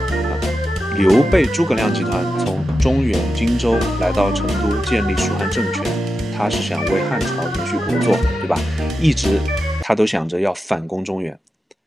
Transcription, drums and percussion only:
0.08 kick, ride
0.42 kick, snare, hi-hat pedal, ride
0.64 ride
0.76 kick, ride
1.09 kick, snare, hi-hat pedal, ride
1.32 kick, ride
1.44 kick, ride
1.78 kick, snare, hi-hat pedal, ride
2.12 kick, ride
2.45 hi-hat pedal, mid tom
2.57 mid tom
2.69 mid tom
2.80 kick, crash
3.13 kick, snare, hi-hat pedal, ride
3.35 ride
3.47 kick, ride
3.81 kick, snare, hi-hat pedal, ride
4.03 ride
4.14 kick, ride
4.48 kick, snare, hi-hat pedal, ride
4.71 ride
4.83 kick, ride
5.17 kick, snare, hi-hat pedal, ride
5.39 ride
5.51 kick, ride
5.85 kick, snare, hi-hat pedal, ride
6.07 ride
6.19 kick, ride
6.53 kick, snare, hi-hat pedal, ride
6.75 ride
6.87 kick, ride
7.21 kick, snare, hi-hat pedal, ride
7.42 ride
7.54 kick, ride
7.89 hi-hat pedal
8.00 snare
8.11 snare
8.23 kick, crash
8.56 kick, snare, hi-hat pedal, ride
8.78 ride
8.90 kick, ride
9.24 kick, snare, hi-hat pedal, ride
9.45 ride
9.57 kick, ride

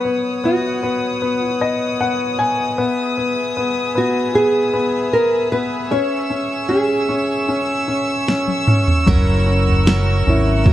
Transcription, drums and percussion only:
8.28 snare
8.48 high tom
8.67 mid tom
8.88 floor tom
9.07 kick, floor tom
9.67 floor tom
9.87 snare
10.27 floor tom
10.66 kick, floor tom

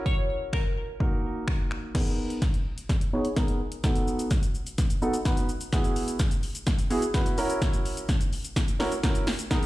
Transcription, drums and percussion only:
0.06 kick
0.53 finger snap, kick
1.00 kick
1.48 finger snap, kick
1.71 finger snap
1.95 kick, snare, closed hi-hat, crash
2.07 closed hi-hat
2.30 closed hi-hat
2.42 kick, snare, closed hi-hat
2.54 closed hi-hat
2.78 closed hi-hat
2.89 kick, snare, closed hi-hat
3.01 closed hi-hat
3.25 closed hi-hat
3.36 kick, snare, closed hi-hat
3.48 closed hi-hat
3.72 closed hi-hat
3.84 kick, snare, closed hi-hat, shaker
3.96 closed hi-hat, shaker
4.08 shaker
4.19 closed hi-hat, shaker
4.31 kick, snare, closed hi-hat, shaker
4.43 closed hi-hat, shaker
4.55 shaker
4.67 closed hi-hat, shaker
4.78 kick, snare, closed hi-hat, shaker
4.90 closed hi-hat, shaker
5.02 shaker
5.14 closed hi-hat, shaker
5.25 kick, snare, closed hi-hat, shaker
5.37 closed hi-hat, shaker
5.49 shaker
5.61 closed hi-hat, shaker
5.73 kick, snare, closed hi-hat, shaker
5.84 closed hi-hat, shaker
5.96 open hi-hat, shaker
6.08 closed hi-hat, shaker
6.19 kick, snare, closed hi-hat, shaker
6.31 closed hi-hat, shaker
6.43 open hi-hat, shaker
6.55 closed hi-hat, shaker
6.67 kick, snare, closed hi-hat, shaker
6.79 closed hi-hat, shaker
6.91 open hi-hat, shaker
7.02 closed hi-hat, shaker
7.14 kick, snare, closed hi-hat, shaker
7.26 closed hi-hat, shaker
7.38 open hi-hat, shaker
7.50 closed hi-hat, shaker
7.62 kick, snare, closed hi-hat, shaker
7.73 closed hi-hat, shaker
7.86 open hi-hat, shaker
7.97 closed hi-hat, shaker
8.09 kick, snare, closed hi-hat, shaker
8.21 closed hi-hat, shaker
8.33 open hi-hat, shaker
8.45 closed hi-hat, shaker
8.56 kick, snare, closed hi-hat, shaker
8.68 closed hi-hat, shaker
8.80 snare, open hi-hat, shaker
8.92 closed hi-hat, shaker
9.03 kick, snare, closed hi-hat, shaker
9.15 closed hi-hat, shaker
9.27 snare, open hi-hat, shaker
9.39 closed hi-hat, shaker
9.51 kick, snare, closed hi-hat, shaker

